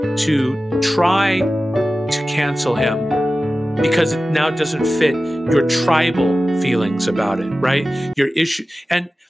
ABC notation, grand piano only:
X:1
M:3/4
L:1/8
Q:1/4=88
K:A
V:1 name="Grand piano"
[DB] z [CA]2 [Ec] [Fd]- | [Fd]2 [Ae] [Af]2 [EB]- | [EB]2 [EA]2 [EB]2 | [CA]4- [CA] z |]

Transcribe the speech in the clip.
to try to cancel him? Because it now doesn't fit your tribal feelings about it right? Your issue and